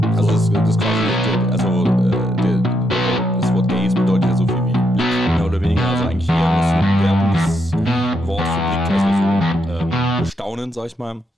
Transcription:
overdriven electric guitar
0.03 A2 E3
0.28 A2 E3
0.55 A2 E3
0.81 A2 E3 A3
1.07 B2 F#3 B3
1.34 B2 F#3
1.59 B2 F#3
1.85 B2 F#3
2.13 B2 F#3
2.39 B2 F#3
2.65 B2 F#3
2.90 B2 F#3 B3
3.17 B2 F#3
3.43 B2 F#3
3.69 B2 F#3
3.96 B2 F#3
4.22 B2 F#3
4.49 B2 F#3
4.74 B2 F#3
4.99 B2 F#3 B3
5.26 E2
5.39 E2
5.64 E2
5.77 B2
6.03 E2
6.29 E2
6.82 G2
7.34 E2
7.47 E2
7.73 E2
7.86 B2
8.13 E2
8.38 E2
8.90 G2
9.41 E2
9.54 E2
9.81 E2
9.92 B2
10.19 E2

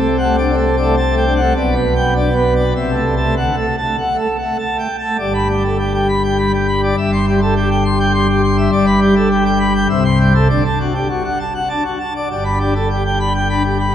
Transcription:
pipe organ
Already playing: C2 C3
0.00 A4
0.18 F#5
0.23 A3
0.38 D4 D5
0.52 A3
0.58 A4
0.77 D5
0.82 A3
0.97 A5
1.11 A3
1.17 G5
1.26 D4
1.36 F#5
1.41 A3
1.57 B1 B2 D5
1.71 B3
1.76 B4
1.96 G5
2.00 B3
2.15 D4 D5
2.31 B3
2.36 B4
2.55 D5
2.61 B3
2.76 C2 C3 E5
2.91 A3
2.97 A4
3.17 A5
3.22 A3
3.37 D2 D3 F#5
3.53 A3
3.57 A4
3.78 A5
3.83 A3
3.98 F#5
4.14 A3
4.19 A4
4.38 F#5
4.43 A3
4.58 A5
4.74 A3
4.79 G5
4.99 A5
5.04 A3
5.19 G1 G2 D5
5.34 B5
5.49 G3 G4
5.64 A4
5.79 G4
5.94 G5
6.09 B5
6.24 G5
6.38 G3 B5
6.54 G4
6.68 B5
6.83 D5
6.98 G1 G2 E5
7.12 C6
7.27 G3 G4
7.42 A4
7.56 G4
7.71 G5
7.85 C6
8.00 G5
8.14 G3 C6
8.29 G4
8.44 C6
8.58 E5
8.72 G1 G2 D5
8.87 B5
9.01 G3 G4
9.16 A4
9.31 G4
9.45 G5
9.60 B5
9.75 G5
9.89 C2 C3 E5
10.05 C6
10.20 G3 G4
10.35 A4
10.49 D2 D3 D5
10.65 A5
10.80 D4 F#4
10.94 G4
11.10 F#4
11.25 F#5
11.40 A5
11.55 F#5
11.69 D4 A5
11.85 F#4
11.99 A5
12.15 D5
12.30 G1 G2 D5
12.45 B5
12.60 D4 G4
12.76 A4
12.90 G4
13.05 G5
13.20 B5
13.35 G5
13.50 D4 B5
13.65 G4
13.80 B5

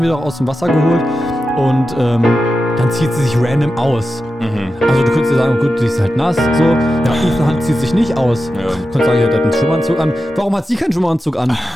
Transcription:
grand piano
Already playing: B2 F#3 B3 C#4 D#4 F#4
0.68 D#3 B3 C#4 G#4 E5
1.22 F#5
1.48 G#5
2.23 A#2 F3 A#3 D4 F4 G#4
4.81 A#3 D4 F4 A#4
6.37 D#2 A#2 A#3 D#4 G4 A#4
8.99 A#3 D#4 G4 A#4
9.53 C#5

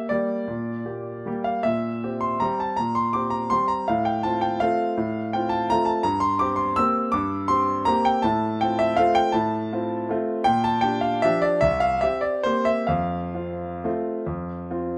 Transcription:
grand piano
0.09 G3 A#3 G4 D5
0.48 A#2
0.85 A#3 G4
1.26 G3 A#3 G4
1.44 F5
1.63 A#2 E5
2.04 C4 G4
2.21 C6
2.40 G3 C4 G4 A#5
2.60 A5
2.77 A#2 A#5
2.95 C6
3.13 C4 G4 D6
3.30 A#5
3.50 G3 C4 G4 C6
3.68 A#5
3.88 A2 F5
4.05 G5
4.23 C4 F4 A5
4.41 G5
4.60 A3 C4 F4 F5
4.97 A2
5.33 C4 F4 G5
5.49 A5
5.70 A3 C4 F4 A#5
5.85 A5
6.03 G2 A#5
6.20 C6
6.39 C4 G4 D6
6.56 C6
6.76 A#3 C4 G4 E6
7.12 G2 D6
7.48 C4 G4 C6
7.85 A#3 C4 G4 A#5
8.05 G5
8.22 A2 A5
8.61 C4 F4 G5
8.79 E5
8.97 A3 C4 F4 F5
9.15 G5
9.32 A2 A5
9.73 C4 F4
10.09 A3 C4 F4
10.44 A#2 G5
10.64 A5
10.81 D4 G4 G5
11.01 F5
11.22 F3 D4 G4 E5
11.42 D5
11.61 C2 E5
11.80 F5
12.01 C4 G4 E5
12.21 D5
12.43 A#3 C4 G4 C5
12.65 E5
12.87 F2 F5
13.35 C4 F4
13.84 A3 C4 F4
14.27 F2
14.71 C4 F4

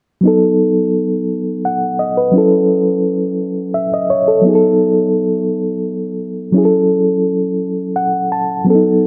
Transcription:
reed electric piano
0.21 F#3 B3
0.25 D#4 A4
1.65 F#5
1.99 D#5
2.17 B4
2.32 F#3 C#4
2.36 E4 A4
3.74 E5
3.94 D#5
4.10 C#5
4.28 A4
4.42 F#3 B3
4.47 D#4 G#4
4.55 A4
6.52 F#3 C#4
6.56 E4 G#4
6.65 A4
7.96 F#5
8.32 A5
8.64 F#3 B3 C#4
8.70 A4
8.75 D#4

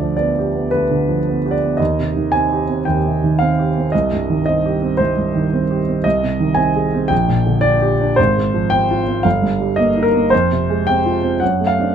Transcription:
grand piano
Already playing: D2 D3 D5
0.01 F3
0.17 B3 D5
0.39 G4
0.56 B3
0.71 D2 B4
0.91 D3
1.09 F3
1.29 B3
1.46 G4
1.51 D5
1.63 B3
1.77 D#2 D#5
1.99 C3
2.16 D#3
2.32 C4 G#5
2.52 G4
2.70 C4
2.85 D#2 G5
3.06 C3
3.24 D#3
3.39 C4 F5
3.59 G4
3.77 C4
3.92 C2 D#5
4.12 G2
4.30 D#3
4.46 C4 D#5
4.66 G4
4.82 C4
4.97 C2 C5
5.17 G2
5.35 D#3
5.54 C4
5.71 G4
5.89 C4
6.04 C2 D#5
6.23 C3
6.40 D#3
6.55 C4 G#5
6.76 G#4
6.94 C4
7.08 A#1 G5
7.28 A#2
7.47 D3
7.61 D4 D5
7.81 G4
8.01 D4
8.16 G#1 C5
8.37 G#2
8.54 F3
8.70 C4 G5
8.91 F4
9.07 C4
9.23 G1 F5
9.42 G2
9.60 G3
9.76 A#3 D#5
9.96 D#4
10.03 A#4
10.15 A#3
10.30 F2 C5
10.52 C3
10.70 G#3
10.87 C4 G5
11.06 F4
11.23 C4
11.40 F#2 F#5
11.61 A3
11.67 F5
11.79 C4 D4

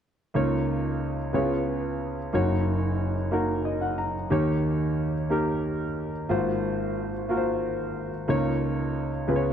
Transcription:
grand piano
0.34 C#2 C#3 A#3 D#4 F4 C#5
1.33 C#2 C#3 B3 E4 G#4 C#5
1.40 F4
2.33 F#1 F#2 A#3 D#4 F#4 C#5
3.31 A#3 D#4 F#4 A#4
3.65 D#5
3.81 F#5
3.98 A#5
4.30 D#2 D#3 A#3 D#4 G4 C#5
5.29 A#3 D#4 G4 A#4
6.29 G#1 G#2 A#3 F4 F#4 C5
7.29 A#3 F4 F#4 A#4
7.37 C5
8.28 C#2 C#3 A#3 D#4 F4 C#5
9.28 C#2 C#3 B3 F4 G#4 B4
9.36 C#5

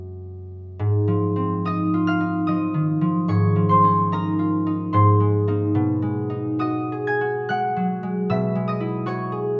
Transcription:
harp
Already playing: F#2 G#3 C#4 E4 A#4 C#5
0.79 G#2
1.08 F3
1.36 C4
1.65 D#4 D#5 D#6
1.94 F4
2.07 F5 F6
2.20 D#4
2.47 F3 D#5 D#6
2.74 D#3
3.01 F3
3.28 G#2 C#5 C#6
3.56 F3
3.69 C5 C6
3.84 C#4
4.12 D#4 A#4 A#5
4.39 F4
4.67 D#4
4.93 G#2 C5 C6
5.20 G#3
5.48 A#3 D#4
5.75 B2
6.02 G#3
6.30 D#4
6.59 F#4 D#5 D#6
6.92 G#4
7.07 G#5 G#6
7.21 F#4
7.49 G#3 F#5 F#6
7.76 F#3
8.03 G#3
8.30 B2 E5 E6
8.55 G#3
8.68 D#5 D#6
8.80 E4
9.06 F#4 C#5 C#6
9.32 G#4

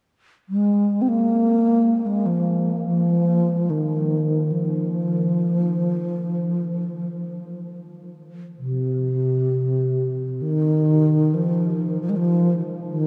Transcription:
bass flute
0.49 G#3
1.02 C4
1.08 A#3
2.06 G#3
2.26 F3
2.86 F3
3.70 D#3
4.52 F3
8.58 C3
10.42 D#3
11.34 F3
12.01 F3
12.09 G#3
12.16 F3
12.88 D#3

